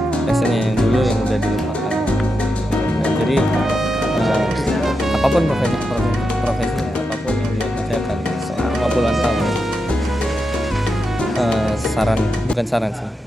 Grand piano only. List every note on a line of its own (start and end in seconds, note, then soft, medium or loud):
0.12 0.35 F3 medium
0.12 0.36 G3 medium
0.12 0.36 C#4 loud
0.45 0.68 F3 medium
0.45 0.68 G3 medium
0.45 0.68 D#4 medium
0.77 1.00 F3 loud
0.77 1.00 G3 loud
0.77 1.01 C#4 loud
1.10 1.33 F#3 medium
1.10 1.33 A#3 medium
1.10 1.33 C4 medium
1.42 1.65 F#3 medium
1.42 1.65 A#3 medium
1.42 1.66 C4 medium
1.74 1.97 F#3 medium
1.74 1.98 A#3 medium
1.74 1.98 C4 medium
2.07 2.30 F#3 medium
2.07 2.30 A#3 medium
2.07 2.30 D#4 loud
2.39 2.62 F#3 medium
2.39 2.62 A#3 medium
2.39 2.63 C4 medium
2.71 2.95 F#3 loud
2.71 2.95 A#3 medium
2.71 2.95 D#4 loud
3.04 3.27 F#3 loud
3.04 3.27 A#3 medium
3.04 3.28 D#4 loud
3.36 3.60 F#3 loud
3.36 3.60 A#3 loud
3.36 3.60 D#4 loud
3.69 3.92 F#3 medium
3.69 3.93 A#3 medium
3.69 3.93 C4 medium
4.02 4.25 F#3 loud
4.02 4.25 A#3 medium
4.02 4.25 D#4 loud
4.34 4.57 F#3 medium
4.34 4.58 A#3 medium
4.34 4.58 D#4 medium
4.67 4.90 F#3 loud
4.67 4.90 A#3 medium
4.67 4.90 C4 loud
4.99 5.22 F3 medium
4.99 5.23 B3 medium
4.99 5.23 D#4 medium
5.32 5.55 F3 medium
5.32 5.55 B3 medium
5.32 5.55 D#4 medium
5.64 5.88 F3 medium
5.64 5.88 B3 medium
5.64 5.88 D#4 medium
5.97 6.20 F3 medium
5.97 6.20 B3 medium
5.97 6.21 D#4 loud
6.30 6.53 A#3 medium
6.30 6.53 C4 medium
6.30 6.54 F#4 medium
6.62 6.85 A#3 loud
6.62 6.86 C4 medium
6.62 6.86 F#4 loud
6.94 7.18 A#3 medium
6.94 7.18 C4 medium
6.94 7.18 D#4 loud
7.27 7.50 A#3 medium
7.27 7.50 C4 medium
7.27 7.51 G#4 loud
7.60 7.83 A#3 medium
7.60 7.83 C4 medium
7.60 7.84 F#4 loud
7.93 8.16 A#3 medium
7.93 8.16 C4 medium
7.93 8.16 F#4 loud
8.25 8.48 A#3 medium
8.25 8.49 C4 medium
8.25 8.49 F#4 loud
8.58 8.81 A#3 loud
8.58 8.81 C4 medium
8.58 8.82 F#4 loud
8.90 9.13 B3 medium
8.90 9.14 D#4 medium
8.90 9.14 F4 medium
9.23 9.46 B3 loud
9.23 9.47 D#4 medium
9.23 9.47 G#4 loud
9.56 9.79 B3 medium
9.56 9.79 D#4 medium
9.56 9.80 F4 medium
9.89 10.12 B3 loud
9.89 10.12 D#4 medium
9.89 10.12 G#4 loud
10.21 10.44 B3 medium
10.21 10.45 D#4 medium
10.21 10.45 G#4 medium
10.54 10.77 B3 medium
10.54 10.77 D#4 medium
10.54 10.78 F4 medium
10.86 11.09 B3 medium
10.86 11.10 D#4 medium
10.86 11.10 F4 medium
11.19 11.42 B3 medium
11.19 11.42 D#4 medium
11.19 11.43 F4 loud
11.51 11.75 B3 medium
11.51 11.75 D#4 medium
11.51 11.76 F4 medium
11.84 12.08 B3 medium
11.84 12.08 D#4 medium
11.84 12.08 G#4 loud
12.17 12.40 B3 medium
12.17 12.41 D#4 medium
12.17 12.41 F4 loud
12.49 12.53 B3 loud
12.49 12.53 D#4 loud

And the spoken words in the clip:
passionnya yang dulu yang udah dilupakan Nah, jadi eh, apa pun profesi, profesi profesinya apa pun yang dia kerjakan selama puluhan tahun eh, saran bukan saran sih